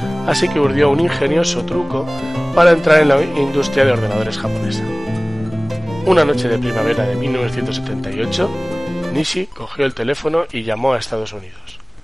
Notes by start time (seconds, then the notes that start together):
Already playing: G5
0.00 C3 G3 A#3 E4 A#4 C5 E5
0.17 A#4 C5 E5
0.29 A5, muted cavaquinho stroke
0.46 G3 A#3 E4 A#4 C5 E5
0.63 G2 C3 E4 A#4 C5 E5
0.80 A#4 C5 E5
0.93 E4 A#4 C5 E5
1.08 C4 D4 A4 A#4 C5 E5
1.26 F3 F4 A4 C5 D5
1.57 C4 D4 A4, muted cavaquinho stroke
1.71 F3 C4 D4 A4 C5 D5
1.89 C3 F4 A4 C5 D5
2.06 A4 C5 D5 F5
2.19 C4 D4 A4 E5
2.34 C3 A4 C5 C#5 D5
2.53 F3 C4 D4 F4 A4 C5 D5
2.69 A4 C5 D5 E5
2.83 F5, muted cavaquinho stroke
2.98 C4 D4 A4 C5 D5 G5
3.16 C3 F3 F4 A4 C5 D5
3.33 A4 A#4 C5 D5
3.46 F4 A4 C5 D5
3.60 G3 C4 E4 A4 C5 D5
3.80 A2
3.96 D5
4.10 G3 C4 E4 E5
4.25 E3
4.43 A2 E3 C5
4.62 G3 C4 E4
4.74 A4
4.88 E3
5.07 A2 D3 F3 A3 D4
5.38 F3 A3 D4
5.52 A2
5.70 A2 D3 C5
5.87 F3 A3 D4 A#4
6.02 B4
6.33 B2 B3 D4 G4
6.51 C5
6.65 B3 D4 G4 D5
6.78 D3
6.97 B2 B4
7.13 B3 D4 G4
7.26 G4
7.42 B2
7.60 C3 C4 F4 G4
7.91 C4 F4 G4
8.04 G3
8.23 G2 E3 C5
8.41 C4 F4 G4 A#4
8.54 C5
8.69 C4 E4 A4
8.87 F3
9.03 D5
9.15 C4 E5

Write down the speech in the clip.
Así que urdió un ingenioso truco para entrar en la industria de ordenadores japonesa. Una noche de primavera de 1978, Nishi cogió el teléfono y llamó a Estados Unidos,